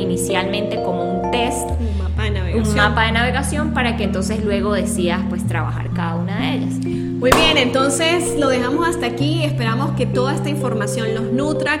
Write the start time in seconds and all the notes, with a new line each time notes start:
Already playing: A#2 F3 C4 F4 A#4
0.30 F4 D5
0.53 D#5
0.77 A#4 F5
1.01 F5
1.24 F4 A5
1.70 D#2
2.17 A#2
2.64 D#3
3.11 G3
3.58 A#3
4.05 G3
4.52 A#3
4.99 G3
5.45 A#2
5.92 F3
6.39 C4
6.86 F4
7.33 A#4
7.80 F4
8.27 A#4
8.74 F4
9.20 C3
9.67 G3
10.14 G4
10.61 C5
11.08 G4
11.55 C5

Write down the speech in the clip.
inicialmente como un test, un mapa de navegación, un mapa de navegación para que entonces luego decidas pues trabajar cada una de ellas. Muy bien, entonces lo dejamos hasta aquí. Esperamos que toda esta información los nutra,